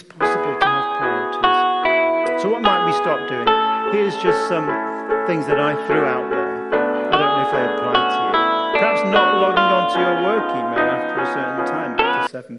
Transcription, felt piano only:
0.20 E2 E3 B3 E4 G#4
0.61 B3 E4 G#4
1.02 B3 E4 F#4
1.42 B3 E4 G#4
1.82 B3 E4 F#4
2.23 B3 E4 B4
2.64 B3 E4 G#4
3.04 B3 E4 G#4
3.46 A1 A2 A3 C#4 A4
3.86 A3 C#4 A4
4.26 A3 C#4 A4
4.67 A3 C#4 E4
5.09 A3 C#4 A4
5.49 A3 C#4 A4
5.89 A3 C#4 F#4
6.31 A3 C#4 F#4
6.72 B1 B2 A3 B3 D4
7.12 A3 B3 D4
7.52 A3 B3 D4
7.92 A3 B3 C#4
8.32 A3 B3 E4
8.73 A3 B3 D4
9.12 A3 B3 D4
9.53 A3 B3 D4
9.94 C#2 C#3 F3 B3 C#4
10.35 F3 B3 D#4
10.76 F3 B3 D#4
11.16 F3 B3 C#4
11.57 F3 B3 C#4
11.98 F3 B3 C#4

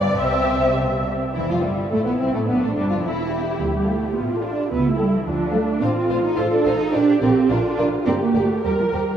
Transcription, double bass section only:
Already playing: G1
0.19 C2
1.35 E1
1.49 F1
1.64 G1
1.92 A1
2.06 B1
2.20 C2
2.34 A1
2.48 B1
2.62 A1
2.77 G1
2.91 F1
3.04 E1
3.60 D2
4.16 A1
4.71 C#2
5.26 D2
5.82 A1
6.10 A1
6.38 A1
6.66 A1
6.94 A#1
7.22 A#1
7.50 A#1
7.78 A#1
8.07 G1
8.35 G1
8.64 D#2
8.93 D#2

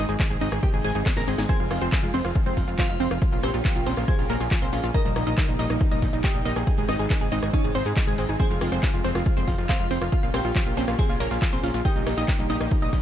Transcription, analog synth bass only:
0.09 G#1
0.30 G#1
0.41 G#1
0.52 G#1
0.74 G#1
0.84 G#1
0.95 G#1
1.17 G#1
1.28 G#1
1.38 G#1
1.60 F1
1.71 F1
1.82 F1
2.03 F1
2.14 F1
2.25 F1
2.46 F1
2.57 F1
2.68 F1
2.89 F1
3.00 F1
3.11 F1
3.33 A#1
3.43 A#1
3.54 A#1
3.76 A#1
3.87 A#1
3.97 A#1
4.19 A#1
4.30 A#1
4.41 A#1
4.62 A#1
4.73 A#1
4.84 A#1
5.05 A#1
5.16 A#1
5.27 A#1
5.48 A#1
5.59 A#1
5.70 A#1
5.91 A#1
6.02 A#1
6.13 A#1
6.35 A#1
6.45 A#1
6.56 A#1
6.78 G#1
6.89 G#1
6.99 G#1
7.21 G#1
7.32 G#1
7.43 G#1
7.64 G#1
7.75 G#1
7.86 G#2
8.07 G#1
8.18 G#1
8.29 G#1
8.50 F1
8.61 F1
8.72 F1
8.94 F1
9.04 F1
9.15 F1
9.37 F1
9.48 F1
9.58 F1
9.80 F1
9.91 F1
10.01 F1
10.23 A#1
10.34 A#1
10.45 A#1
10.66 A#1
10.77 A#1
10.88 A#1
11.09 A#1
11.20 A#1
11.31 A#1
11.53 A#1
11.63 A#1
11.74 A#1
11.96 A#1
12.07 A#1
12.17 A#1
12.39 A#1
12.50 A#1
12.61 A#1
12.82 A#1
12.93 A#1

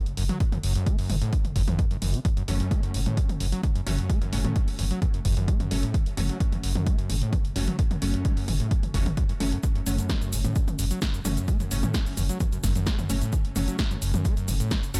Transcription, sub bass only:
0.06 F#1
0.17 F#1
0.52 F#1
0.63 F#1
0.99 F#1
1.10 F#1
1.45 F#1
1.56 F#1
1.91 F#1
2.02 F#1
2.37 F#1
2.48 F#1
2.83 F#1
2.94 F#1
3.29 F#1
3.40 F#1
3.75 F#1
3.86 F#1
4.22 F#1
4.33 F#1
4.68 F#1
4.79 F#1
5.14 F#1
5.25 F#1
5.60 F#1
5.71 F#1
6.06 F#1
6.17 F#1
6.52 F#1
6.63 F#1
6.99 F#1
7.10 F#1
7.45 F#1
7.56 F#1
7.91 F#1
8.02 F#1
8.37 F#1
8.48 F#1
8.83 F#1
8.94 F#1
9.29 F#1
9.40 F#1
9.75 F#1
9.86 F#1
10.21 F#1
10.33 F#1
10.68 F#1
10.79 F#1
11.14 F#1
11.25 F#1
11.60 F#1
11.71 F#1
12.06 F#1
12.17 F#1
12.52 F#1
12.63 F#1
12.99 F#1
13.10 F#1
13.45 F#1
13.56 F#1
13.91 F#1
14.02 F#1
14.37 F#1
14.48 F#1
14.83 F#1
14.94 F#1

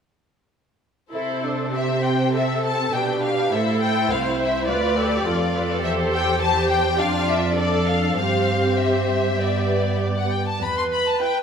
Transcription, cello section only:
1.14 C3
2.93 B2
3.52 A2
4.11 C2
4.69 D2
5.26 F2
5.84 E2
6.99 F2
8.18 G2
9.39 G2
10.61 E2

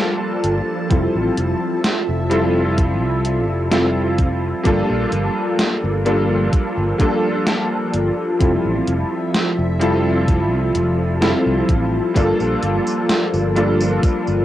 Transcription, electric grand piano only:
Already playing: G3 A#3 D4 F4 A4
0.89 G3 C4 E4 F4 A4
2.30 G3 C4 E4 F4 A4
3.71 G3 C4 E4 F4 A4
4.63 G3 A#3 D4 F4 A4
6.05 G3 A#3 D4 F4 A4
6.98 G3 A#3 D4 F4 A4
8.39 G3 C4 E4 F4 A4
9.80 G3 C4 E4 F4 A4
11.21 G3 C4 E4 F4 A4
12.14 G3 A#3 D4 F4 A4
13.55 G3 A#3 D4 F4 A4

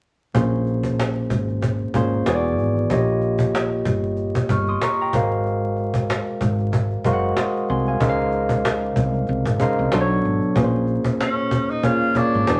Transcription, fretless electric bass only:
0.35 A#1
1.31 G#1
1.95 G#1
2.27 E1
2.59 G#1
2.91 A#1
3.86 G1
4.50 G1
5.14 G#1
6.41 G#1
7.05 F#1
7.70 C2
8.01 C#2
8.97 C2
9.29 C2
9.46 G#1
9.79 C2
9.93 B1
10.25 G#1
10.56 A#1
11.05 muted fretless electric bass stroke
12.16 muted fretless electric bass stroke
12.35 G#1
12.49 E1

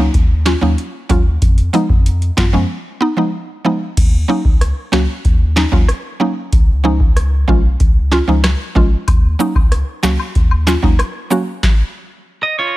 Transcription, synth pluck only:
Already playing: F#3
0.00 A#3 C#4 D#4
0.46 C#4 F4
0.61 F#3 A#3 C#4 D#4
1.09 F#3 A#3 C#4 F4
1.73 F3 G#3 B3 D#4
2.37 B3 F4
2.53 F3 G#3 B3 C#4
3.01 B3 D#4
3.17 F3 G#3 B3 D#4
3.65 F3 G#3 B3 D#4
4.28 F#3 A#3 C#4 D#4
4.92 F#3 A#3 C#4 F#4
5.56 C#4 D#4
5.72 F#3 A#3 C#4 F4
6.20 F#3 A#3 C#4 D#4
6.84 F3 G#3 C#4 D#4
7.48 F3 G#3 C#4 F4
8.12 C#4 F4
8.28 F3 G#3 C#4 D#4
8.75 F3 G#3 C#4 F4
9.39 F#3 A#3 C#4 D#4
10.03 F#3 A#3 C#4 F#4
10.67 C#4 F4
10.83 F#3 A#3 C#4 D#4
11.30 F#3 A#3 C#4 F#4

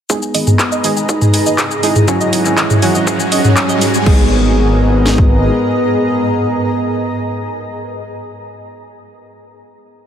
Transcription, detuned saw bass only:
0.34 G#1
0.47 G#1
0.84 G#1
0.97 G#1
1.33 G#1
1.46 D#2
1.83 G#1
1.96 G#1
2.33 G#1
2.45 G#1
2.82 G#1
2.95 G#1
3.32 G#1
3.44 D#2
3.81 G#1
3.94 G#1
4.06 G#1

